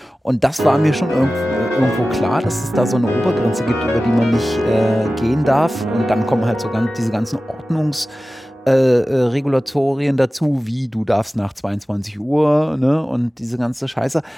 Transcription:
0.59 0.85 G#2 medium
0.59 0.88 F#3 medium
0.59 0.85 G#3 medium
0.59 0.87 B3 medium
0.59 0.87 D#4 medium
0.59 0.87 G#4 medium
0.89 1.10 G#3 soft
0.89 1.10 A#3 soft
0.89 1.10 B3 soft
0.89 1.10 F#4 medium
1.09 1.19 F#3 medium
1.09 1.19 A#3 medium
1.09 1.20 D#4 medium
1.09 1.19 B4 medium
1.20 1.47 F2 medium
1.20 1.69 A3 medium
1.20 1.69 D#4 medium
1.20 1.69 F#4 medium
1.20 1.69 C5 medium
1.51 1.71 F#3 soft
1.51 1.72 A3 soft
1.51 1.72 D#4 soft
1.51 1.72 F4 medium
1.70 1.81 A3 medium
1.70 1.81 D#4 medium
1.70 1.81 F#4 medium
1.70 1.81 C5 medium
1.80 2.08 A#1 medium
1.80 2.08 A#2 medium
1.80 2.00 A#3 medium
1.80 2.00 E4 medium
1.80 2.00 G#4 medium
1.80 2.00 C#5 medium
2.01 2.58 E3 medium
2.01 2.40 A#3 medium
2.01 2.58 C#4 medium
2.01 2.58 F#4 medium
2.12 2.33 G#3 soft
2.12 2.33 A#3 soft
2.12 2.33 C#4 medium
2.44 2.70 A1 medium
2.73 2.94 G3 soft
2.73 2.94 A3 soft
2.73 2.94 B3 soft
2.73 2.94 C#4 soft
2.73 2.94 F#4 medium
3.05 3.31 G#2 medium
3.05 3.52 F#3 medium
3.05 3.52 B3 medium
3.05 3.52 D#4 medium
3.05 3.52 G#4 medium
3.36 3.56 G#3 medium
3.36 3.56 A#3 soft
3.36 3.56 B3 soft
3.36 3.57 F#4 soft
3.55 3.67 F#3 medium
3.55 3.67 A#3 medium
3.55 3.67 D#4 medium
3.55 3.67 B4 medium
3.67 3.95 D#2 medium
3.67 3.87 B3 medium
3.67 3.86 F#4 medium
3.67 3.87 A#4 medium
3.67 3.87 D#5 medium
3.87 3.98 A#3 medium
3.87 3.98 D#4 medium
3.87 3.98 F#4 medium
3.87 3.98 C#5 medium
3.99 4.18 F#3 medium
3.99 4.21 G#3 medium
3.99 4.21 A#3 soft
3.99 4.20 A#3 medium
3.99 4.21 B3 soft
3.99 4.19 D#4 medium
3.99 4.21 F#4 medium
3.99 4.20 B4 medium
4.19 4.31 F#3 medium
4.19 4.31 B3 medium
4.19 4.31 D#4 medium
4.19 4.31 A#4 medium
4.32 4.62 D#2 medium
4.32 5.39 F#3 medium
4.32 5.39 B3 medium
4.32 5.39 D#4 medium
4.32 5.39 G#4 medium
4.68 4.92 G#3 medium
4.68 4.92 A#3 soft
4.68 4.92 B3 soft
4.68 4.92 F#4 medium
5.05 5.38 D#2 medium
5.44 5.71 G#3 soft
5.44 5.71 A#3 soft
5.44 5.71 B3 soft
5.44 5.72 F#4 medium
5.75 10.14 G#2 medium
5.81 10.20 G#3 medium
5.87 10.26 A#3 medium
5.94 10.33 B3 medium
6.00 10.39 F#4 medium
6.30 10.65 A#4 soft
6.37 10.72 C#5 soft
6.46 10.81 F#5 soft
6.54 10.89 A#5 soft
6.65 10.99 C#6 soft
6.76 11.04 F#6 soft
6.87 11.10 A#6 soft

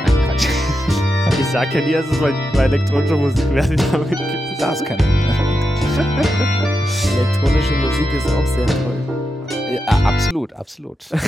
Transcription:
0.06 0.86 C2 medium
0.06 0.61 A#3 medium
0.06 0.61 D4 soft
0.06 0.37 D4 medium
0.06 0.38 E4 medium
0.06 0.47 E4 medium
0.06 0.38 G4 medium
0.06 0.37 A#4 medium
0.06 kick loud
0.06 closed hi-hat medium
0.45 0.79 D4 medium
0.45 0.79 E4 soft
0.45 0.86 E4 medium
0.45 0.79 G4 soft
0.45 0.79 A#4 medium
0.45 0.49 B4 medium
0.45 0.88 C5 medium
0.89 1.27 G2 medium
0.89 1.20 D4 medium
0.89 1.20 E4 soft
0.89 1.20 G4 soft
0.89 1.27 A#4 medium
0.89 1.20 A#4 medium
0.89 1.29 D5 medium
0.89 closed hi-hat medium
1.29 2.08 C3 medium
1.29 1.61 D4 soft
1.29 1.61 E4 soft
1.29 1.61 G4 soft
1.29 1.61 A#4 soft
1.29 1.69 A#4 medium
1.29 1.71 G5 medium
1.29 snare loud
1.29 closed hi-hat medium
1.71 2.02 D4 medium
1.71 2.02 E4 soft
1.71 2.02 G4 soft
1.71 2.02 A#4 medium
1.71 3.31 E5 medium
2.11 2.50 C3 medium
2.11 2.49 A#3 soft
2.11 2.43 D4 soft
2.11 2.49 D4 soft
2.11 2.49 E4 soft
2.11 2.43 E4 soft
2.11 2.43 G4 soft
2.11 2.43 A#4 medium
2.11 closed hi-hat medium
2.53 3.32 G2 medium
2.53 2.84 D4 medium
2.53 2.84 E4 soft
2.53 2.84 G4 soft
2.53 2.84 A#4 medium
2.53 kick medium
2.53 closed hi-hat medium
2.95 3.26 D4 medium
2.95 3.26 E4 medium
2.95 3.26 G4 medium
2.95 3.26 A4 medium
3.34 3.73 C2 medium
3.34 3.67 D4 medium
3.34 3.67 E4 medium
3.34 3.67 G4 medium
3.34 3.67 A#4 medium
3.34 snare soft
3.34 closed hi-hat medium
3.76 4.95 C3 medium
3.76 4.08 D4 medium
3.76 4.08 E4 medium
3.76 4.08 G4 medium
3.76 4.08 A#4 medium
3.76 snare loud
3.76 closed hi-hat medium
4.13 4.18 F#5 medium
4.17 4.49 D4 soft
4.17 4.49 E4 soft
4.17 4.49 G4 soft
4.17 4.49 A#4 medium
4.17 5.37 G5 loud
4.59 4.90 D4 medium
4.59 4.90 E4 medium
4.59 4.90 G4 medium
4.59 4.90 A#4 medium
4.59 closed hi-hat medium
4.98 5.78 G1 medium
4.98 6.18 A3 medium
4.98 6.19 B3 soft
4.98 5.30 D4 medium
4.98 5.30 F4 medium
4.98 6.19 F4 medium
4.98 5.31 A4 medium
4.98 5.31 B4 medium
4.98 kick loud
4.98 closed hi-hat medium
5.39 5.71 D4 medium
5.39 5.71 F4 medium
5.39 5.71 A4 medium
5.39 5.71 B4 medium
5.80 6.20 D2 medium
5.80 6.12 D4 medium
5.80 6.12 F4 soft
5.80 6.12 A4 medium
5.80 6.12 B4 medium
5.80 closed hi-hat medium
5.85 6.23 G5 medium
6.22 7.01 G2 medium
6.22 6.60 A3 soft
6.22 6.60 B3 soft
6.22 6.53 D4 soft
6.22 6.53 F4 soft
6.22 6.60 F4 soft
6.22 6.54 A4 soft
6.22 6.54 B4 medium
6.22 6.63 F5 medium
6.22 snare loud
6.22 closed hi-hat medium
6.62 6.94 D4 medium
6.62 6.94 F4 medium
6.62 6.94 A4 soft
6.62 6.94 D5 medium
6.62 7.04 D5 medium
7.03 7.42 G2 medium
7.03 7.35 D4 medium
7.03 7.35 F4 soft
7.03 7.35 A4 soft
7.03 7.35 D5 medium
7.03 closed hi-hat medium
7.07 8.66 C5 loud
7.07 8.66 E5 medium
7.43 8.24 C2 loud
7.43 8.01 A#3 medium
7.43 7.76 D4 medium
7.43 7.75 E4 soft
7.43 7.76 G4 soft
7.43 7.76 A#4 medium
7.43 kick medium
7.43 closed hi-hat medium
7.48 8.02 D4 soft
7.48 8.02 E4 medium
7.83 8.16 D4 medium
7.83 8.16 E4 soft
7.83 8.16 G4 medium
7.83 8.16 A#4 medium
8.24 8.65 C2 medium
8.24 8.57 D4 medium
8.24 8.57 E4 medium
8.24 8.57 G4 medium
8.24 8.57 A#4 medium
8.24 closed hi-hat medium
8.66 9.87 C3 medium
8.66 8.98 D4 medium
8.66 8.98 E4 medium
8.66 8.99 G4 medium
8.66 8.99 C5 medium
8.66 snare loud
8.66 closed hi-hat medium
9.08 9.40 D4 medium
9.08 9.40 E4 medium
9.08 9.40 G4 medium
9.08 9.40 A#4 medium
9.48 9.81 D4 medium
9.48 9.81 E4 soft
9.48 9.81 G4 medium
9.48 9.81 C5 medium
9.48 9.53 F#5 medium
9.48 closed hi-hat medium
9.53 9.92 G5 loud
9.90 10.31 G1 medium
9.90 10.31 B3 medium
9.90 10.22 B3 medium
9.90 10.23 D4 medium
9.90 10.31 F4 medium
9.90 10.23 F4 medium
9.90 10.31 A4 medium
9.90 10.22 A4 medium
9.90 10.31 F5 medium
9.90 kick loud
9.90 closed hi-hat medium

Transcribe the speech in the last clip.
Nein, Quatsch. ich sag ja nie, dass es bei, bei elektronischer Musik mehr Dynamik ist. Da ist keine Dynamik. Nein, Quatsch. elektronische Musik ist auch sehr toll. Ja, absolut, absolut.